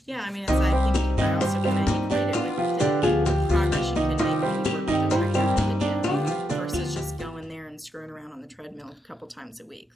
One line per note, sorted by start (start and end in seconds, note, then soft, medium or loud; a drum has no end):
0.48 1.14 C2 medium
0.48 1.17 C3 medium
0.48 0.67 D#3 medium
0.48 1.17 D#3 medium
0.48 1.20 G3 medium
0.48 0.91 C4 medium
0.48 1.18 C4 medium
0.48 0.67 D#4 medium
0.48 1.17 G4 medium
0.48 0.68 D#5 medium
0.48 high bongo medium
0.48 high conga soft
0.48 long guiro medium
0.48 maracas medium
0.72 1.10 G3 medium
0.72 1.10 G4 medium
0.72 1.10 C5 medium
0.72 high conga soft
0.94 1.16 D#4 medium
0.94 high bongo medium
0.94 high conga medium
0.94 short guiro medium
0.94 claves medium
0.94 maracas medium
1.17 1.83 G2 medium
1.17 1.37 D#3 medium
1.17 1.41 D#3 medium
1.17 1.41 G3 medium
1.17 1.41 C4 medium
1.17 1.37 D#4 medium
1.17 1.40 F4 medium
1.17 1.40 G4 medium
1.17 1.37 D#5 medium
1.17 high bongo soft
1.17 high conga soft
1.17 short guiro medium
1.17 maracas soft
1.41 1.60 G3 medium
1.41 1.89 G4 medium
1.41 1.60 G4 medium
1.41 1.60 C5 medium
1.41 muted steel-string acoustic guitar stroke medium
1.41 high bongo medium
1.41 high conga soft
1.41 long guiro medium
1.41 maracas medium
1.64 1.86 D#3 medium
1.64 2.02 G3 medium
1.64 1.87 G3 medium
1.64 1.87 C4 medium
1.64 1.86 G4 medium
1.64 2.03 G4 medium
1.64 2.03 C5 medium
1.64 high bongo soft
1.64 high conga soft
1.64 claves medium
1.87 2.28 G2 medium
1.87 2.33 D#3 soft
1.87 2.32 G3 soft
1.87 2.33 C4 soft
1.87 2.11 D#4 medium
1.87 2.34 G4 soft
1.87 high bongo medium
1.87 low bongo medium
1.87 high conga medium
1.87 short guiro medium
1.87 maracas medium
2.10 2.49 D4 medium
2.10 2.34 G4 medium
2.10 2.49 D5 medium
2.10 high bongo soft
2.10 high conga medium
2.10 short guiro medium
2.10 maracas soft
2.33 3.06 G3 medium
2.33 3.03 B3 medium
2.33 2.80 F4 loud
2.33 3.01 F4 medium
2.33 high bongo medium
2.33 high conga soft
2.33 long guiro medium
2.33 claves medium
2.33 maracas medium
2.57 2.76 F3 medium
2.57 2.76 F4 medium
2.57 2.77 G4 medium
2.57 high conga soft
2.79 2.99 D3 medium
2.79 2.99 D4 medium
2.79 3.02 G4 loud
2.79 3.00 D5 medium
2.79 high bongo medium
2.79 high conga medium
2.79 short guiro medium
2.79 maracas medium
3.02 3.46 D2 medium
3.02 3.41 F3 medium
3.02 3.26 B3 medium
3.02 3.25 F4 medium
3.02 3.42 F4 medium
3.02 3.42 G4 medium
3.02 3.26 G#4 medium
3.02 high bongo soft
3.02 high conga soft
3.02 short guiro medium
3.02 claves medium
3.02 maracas soft
3.26 4.19 G4 medium
3.26 muted steel-string acoustic guitar stroke medium
3.26 high bongo medium
3.26 high conga soft
3.26 long guiro medium
3.26 maracas medium
3.49 3.71 D2 medium
3.49 3.88 F3 medium
3.49 3.73 B3 medium
3.49 3.71 F4 medium
3.49 3.88 F4 medium
3.49 3.88 G4 medium
3.49 high bongo soft
3.49 high conga soft
3.49 maracas medium
3.72 4.13 C2 medium
3.72 4.18 G3 soft
3.72 4.19 B3 soft
3.72 4.19 F4 medium
3.72 high bongo medium
3.72 low bongo medium
3.72 high conga soft
3.72 short guiro medium
3.72 claves medium
3.72 maracas medium
3.95 4.15 D#3 medium
3.95 4.15 D#4 medium
3.95 4.15 D#5 medium
3.95 high bongo soft
3.95 high conga medium
3.95 short guiro medium
3.95 maracas soft
4.18 4.87 C3 medium
4.18 4.88 D#3 medium
4.18 4.38 D#3 medium
4.18 4.88 G3 medium
4.18 4.87 C4 medium
4.18 4.38 D#4 medium
4.18 4.65 F4 medium
4.18 4.87 G4 medium
4.18 4.38 D#5 medium
4.18 high bongo medium
4.18 high conga soft
4.18 long guiro medium
4.18 maracas medium
4.42 4.80 G3 medium
4.42 4.80 G4 medium
4.42 4.80 C5 medium
4.42 high conga soft
4.65 5.11 G4 medium
4.65 high bongo medium
4.65 high conga medium
4.65 short guiro medium
4.65 claves medium
4.65 maracas medium
4.87 5.53 G2 medium
4.87 5.07 D#3 medium
4.87 5.11 D#3 medium
4.87 5.11 G3 medium
4.87 5.11 C4 medium
4.87 5.07 D#4 medium
4.87 5.10 G4 medium
4.87 5.07 D#5 medium
4.87 high bongo soft
4.87 high conga soft
4.87 short guiro medium
4.87 maracas soft
5.11 5.30 G3 medium
5.11 5.54 F4 medium
5.11 5.31 G4 medium
5.11 5.31 C5 medium
5.11 muted steel-string acoustic guitar stroke medium
5.11 high bongo medium
5.11 high conga soft
5.11 long guiro medium
5.11 maracas medium
5.34 5.56 D#3 medium
5.34 5.72 G3 medium
5.34 5.57 G3 medium
5.34 5.57 C4 medium
5.34 5.56 G4 medium
5.34 5.73 G4 medium
5.34 5.73 C5 medium
5.34 high bongo soft
5.34 high conga soft
5.34 claves medium
5.34 maracas medium
5.57 5.98 G2 medium
5.57 6.03 D#3 soft
5.57 6.02 G3 soft
5.57 6.04 C4 soft
5.57 6.01 D#4 medium
5.57 6.04 G4 medium
5.57 high bongo medium
5.57 low bongo medium
5.57 high conga medium
5.57 short guiro medium
5.57 maracas medium
5.80 6.19 D4 medium
5.80 6.19 D5 medium
5.80 high bongo soft
5.80 high conga medium
5.80 short guiro medium
5.80 maracas soft
6.03 6.72 G3 medium
6.03 6.73 B3 medium
6.03 6.71 F4 medium
6.03 6.49 G4 loud
6.03 high bongo medium
6.03 high conga soft
6.03 long guiro medium
6.03 claves medium
6.03 maracas medium
6.27 6.46 F3 medium
6.27 6.46 F4 medium
6.27 6.46 G4 medium
6.27 high conga soft
6.27 maracas medium
6.49 6.69 D3 medium
6.49 6.69 D4 medium
6.49 6.56 F4 medium
6.49 6.69 D5 medium
6.49 high bongo medium
6.49 high conga medium
6.49 short guiro medium
6.49 maracas medium
6.72 7.16 D2 medium
6.72 7.11 F3 medium
6.72 6.96 B3 soft
6.72 6.95 F4 medium
6.72 6.96 F4 medium
6.72 7.11 F4 medium
6.72 7.11 G4 medium
6.72 high bongo soft
6.72 high conga soft
6.72 short guiro medium
6.72 claves medium
6.72 maracas soft
6.96 7.18 G4 medium
6.96 muted steel-string acoustic guitar stroke medium
6.96 high bongo medium
6.96 high conga soft
6.96 long guiro medium
6.96 maracas medium
7.19 7.41 G#1 medium
7.19 7.57 F3 medium
7.19 7.42 B3 medium
7.19 7.25 F4 medium
7.19 7.42 F4 medium
7.19 7.57 F4 medium
7.19 7.58 G4 medium
7.19 high bongo soft
7.19 high conga soft
7.19 maracas medium
7.42 7.83 G1 medium
7.42 7.88 G3 soft
7.42 7.89 B3 soft
7.42 7.66 F4 medium
7.42 7.89 F4 soft
7.42 high bongo medium
7.42 low bongo medium
7.42 high conga soft
7.42 short guiro medium
7.42 claves medium
7.42 maracas medium
7.66 7.85 D3 medium
7.66 7.85 D4 medium
7.66 7.88 G4 medium
7.66 7.85 D5 medium
7.66 high bongo soft
7.66 high conga medium
7.66 short guiro medium
7.66 maracas soft